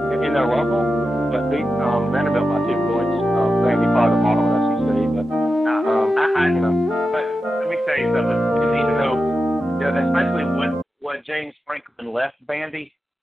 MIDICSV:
0, 0, Header, 1, 6, 480
1, 0, Start_track
1, 0, Key_signature, -2, "major"
1, 0, Tempo, 531915
1, 1432, Time_signature, 3, 2, 24, 8
1, 6708, Tempo, 540054
1, 8148, Tempo, 557103
1, 9673, End_track
2, 0, Start_track
2, 0, Title_t, "Trumpet"
2, 0, Program_c, 0, 56
2, 0, Note_on_c, 0, 77, 42
2, 1425, Note_on_c, 0, 79, 50
2, 1438, Note_off_c, 0, 77, 0
2, 1664, Note_off_c, 0, 79, 0
2, 1670, Note_on_c, 0, 81, 49
2, 1779, Note_off_c, 0, 81, 0
2, 1917, Note_on_c, 0, 82, 45
2, 2150, Note_off_c, 0, 82, 0
2, 2155, Note_on_c, 0, 82, 48
2, 2882, Note_on_c, 0, 79, 56
2, 2896, Note_off_c, 0, 82, 0
2, 3117, Note_off_c, 0, 79, 0
2, 3122, Note_on_c, 0, 79, 59
2, 3364, Note_on_c, 0, 77, 62
2, 3378, Note_off_c, 0, 79, 0
2, 3606, Note_on_c, 0, 79, 54
2, 3619, Note_off_c, 0, 77, 0
2, 3834, Note_off_c, 0, 79, 0
2, 3839, Note_on_c, 0, 79, 60
2, 4301, Note_off_c, 0, 79, 0
2, 4785, Note_on_c, 0, 79, 45
2, 4930, Note_off_c, 0, 79, 0
2, 5273, Note_on_c, 0, 79, 48
2, 5417, Note_off_c, 0, 79, 0
2, 6221, Note_on_c, 0, 77, 46
2, 6365, Note_off_c, 0, 77, 0
2, 6709, Note_on_c, 0, 77, 45
2, 6851, Note_off_c, 0, 77, 0
2, 7183, Note_on_c, 0, 77, 54
2, 8144, Note_on_c, 0, 79, 44
2, 8157, Note_off_c, 0, 77, 0
2, 8621, Note_off_c, 0, 79, 0
2, 8630, Note_on_c, 0, 77, 44
2, 9572, Note_off_c, 0, 77, 0
2, 9583, Note_on_c, 0, 72, 50
2, 9673, Note_off_c, 0, 72, 0
2, 9673, End_track
3, 0, Start_track
3, 0, Title_t, "Trumpet"
3, 0, Program_c, 1, 56
3, 0, Note_on_c, 1, 74, 41
3, 465, Note_off_c, 1, 74, 0
3, 470, Note_on_c, 1, 74, 41
3, 946, Note_on_c, 1, 72, 44
3, 960, Note_off_c, 1, 74, 0
3, 1424, Note_on_c, 1, 74, 50
3, 1438, Note_off_c, 1, 72, 0
3, 2857, Note_off_c, 1, 74, 0
3, 2862, Note_on_c, 1, 74, 54
3, 3336, Note_off_c, 1, 74, 0
3, 3344, Note_on_c, 1, 74, 58
3, 3817, Note_off_c, 1, 74, 0
3, 3829, Note_on_c, 1, 74, 52
3, 4297, Note_off_c, 1, 74, 0
3, 4776, Note_on_c, 1, 75, 48
3, 4921, Note_off_c, 1, 75, 0
3, 5253, Note_on_c, 1, 75, 51
3, 5398, Note_off_c, 1, 75, 0
3, 6224, Note_on_c, 1, 75, 47
3, 6368, Note_off_c, 1, 75, 0
3, 6703, Note_on_c, 1, 75, 43
3, 6845, Note_off_c, 1, 75, 0
3, 7190, Note_on_c, 1, 74, 49
3, 8114, Note_off_c, 1, 74, 0
3, 8150, Note_on_c, 1, 75, 42
3, 8626, Note_on_c, 1, 72, 37
3, 8639, Note_off_c, 1, 75, 0
3, 9060, Note_off_c, 1, 72, 0
3, 9095, Note_on_c, 1, 75, 49
3, 9338, Note_on_c, 1, 74, 40
3, 9350, Note_off_c, 1, 75, 0
3, 9574, Note_off_c, 1, 74, 0
3, 9579, Note_on_c, 1, 72, 49
3, 9673, Note_off_c, 1, 72, 0
3, 9673, End_track
4, 0, Start_track
4, 0, Title_t, "French horn"
4, 0, Program_c, 2, 60
4, 0, Note_on_c, 2, 67, 64
4, 226, Note_on_c, 2, 63, 60
4, 240, Note_off_c, 2, 67, 0
4, 458, Note_off_c, 2, 63, 0
4, 463, Note_on_c, 2, 65, 67
4, 938, Note_off_c, 2, 65, 0
4, 955, Note_on_c, 2, 62, 66
4, 1185, Note_off_c, 2, 62, 0
4, 1191, Note_on_c, 2, 60, 61
4, 1420, Note_off_c, 2, 60, 0
4, 1425, Note_on_c, 2, 58, 66
4, 1915, Note_on_c, 2, 62, 68
4, 1928, Note_off_c, 2, 58, 0
4, 2394, Note_on_c, 2, 65, 73
4, 2408, Note_off_c, 2, 62, 0
4, 2882, Note_on_c, 2, 67, 69
4, 2895, Note_off_c, 2, 65, 0
4, 3349, Note_on_c, 2, 62, 82
4, 3363, Note_off_c, 2, 67, 0
4, 4299, Note_off_c, 2, 62, 0
4, 4305, Note_on_c, 2, 60, 80
4, 4608, Note_off_c, 2, 60, 0
4, 4785, Note_on_c, 2, 63, 80
4, 5260, Note_on_c, 2, 67, 84
4, 5273, Note_off_c, 2, 63, 0
4, 5748, Note_on_c, 2, 65, 83
4, 5761, Note_off_c, 2, 67, 0
4, 6222, Note_on_c, 2, 69, 81
4, 6236, Note_off_c, 2, 65, 0
4, 6692, Note_off_c, 2, 69, 0
4, 6698, Note_on_c, 2, 72, 73
4, 7173, Note_off_c, 2, 72, 0
4, 7185, Note_on_c, 2, 70, 73
4, 7418, Note_off_c, 2, 70, 0
4, 7424, Note_on_c, 2, 72, 73
4, 7666, Note_on_c, 2, 70, 66
4, 7679, Note_off_c, 2, 72, 0
4, 7903, Note_off_c, 2, 70, 0
4, 7908, Note_on_c, 2, 69, 73
4, 8144, Note_off_c, 2, 69, 0
4, 8149, Note_on_c, 2, 67, 61
4, 8376, Note_off_c, 2, 67, 0
4, 8381, Note_on_c, 2, 63, 58
4, 8628, Note_on_c, 2, 60, 58
4, 8641, Note_off_c, 2, 63, 0
4, 9673, Note_off_c, 2, 60, 0
4, 9673, End_track
5, 0, Start_track
5, 0, Title_t, "Trombone"
5, 0, Program_c, 3, 57
5, 0, Note_on_c, 3, 58, 48
5, 953, Note_on_c, 3, 57, 48
5, 967, Note_off_c, 3, 58, 0
5, 1427, Note_off_c, 3, 57, 0
5, 1433, Note_on_c, 3, 55, 54
5, 2377, Note_off_c, 3, 55, 0
5, 2394, Note_on_c, 3, 55, 55
5, 2628, Note_off_c, 3, 55, 0
5, 2633, Note_on_c, 3, 60, 53
5, 2877, Note_on_c, 3, 58, 59
5, 2891, Note_off_c, 3, 60, 0
5, 3827, Note_off_c, 3, 58, 0
5, 3832, Note_on_c, 3, 58, 54
5, 4298, Note_off_c, 3, 58, 0
5, 4784, Note_on_c, 3, 58, 52
5, 4929, Note_off_c, 3, 58, 0
5, 5266, Note_on_c, 3, 58, 52
5, 5410, Note_off_c, 3, 58, 0
5, 6232, Note_on_c, 3, 57, 48
5, 6377, Note_off_c, 3, 57, 0
5, 6712, Note_on_c, 3, 57, 47
5, 6854, Note_off_c, 3, 57, 0
5, 7194, Note_on_c, 3, 58, 58
5, 8116, Note_off_c, 3, 58, 0
5, 8153, Note_on_c, 3, 58, 43
5, 8617, Note_off_c, 3, 58, 0
5, 8631, Note_on_c, 3, 58, 52
5, 9573, Note_off_c, 3, 58, 0
5, 9585, Note_on_c, 3, 57, 38
5, 9673, Note_off_c, 3, 57, 0
5, 9673, End_track
6, 0, Start_track
6, 0, Title_t, "Tuba"
6, 0, Program_c, 4, 58
6, 0, Note_on_c, 4, 38, 52
6, 1401, Note_off_c, 4, 38, 0
6, 1434, Note_on_c, 4, 31, 60
6, 2378, Note_off_c, 4, 31, 0
6, 2402, Note_on_c, 4, 33, 55
6, 2876, Note_on_c, 4, 34, 64
6, 2890, Note_off_c, 4, 33, 0
6, 4154, Note_off_c, 4, 34, 0
6, 4308, Note_on_c, 4, 39, 70
6, 4704, Note_off_c, 4, 39, 0
6, 5750, Note_on_c, 4, 41, 61
6, 6149, Note_off_c, 4, 41, 0
6, 7186, Note_on_c, 4, 34, 55
6, 7632, Note_off_c, 4, 34, 0
6, 7669, Note_on_c, 4, 38, 47
6, 8140, Note_off_c, 4, 38, 0
6, 8148, Note_on_c, 4, 39, 43
6, 8614, Note_off_c, 4, 39, 0
6, 8628, Note_on_c, 4, 41, 43
6, 9571, Note_off_c, 4, 41, 0
6, 9590, Note_on_c, 4, 41, 43
6, 9673, Note_off_c, 4, 41, 0
6, 9673, End_track
0, 0, End_of_file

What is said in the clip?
in, their level, but beat um, Vanderbilt by two points. Um, Vandy probably the bottom of SEC, but Uh, um, I, I, you know, But let me tell you something. You know, especially what what James Franklin left Vandy,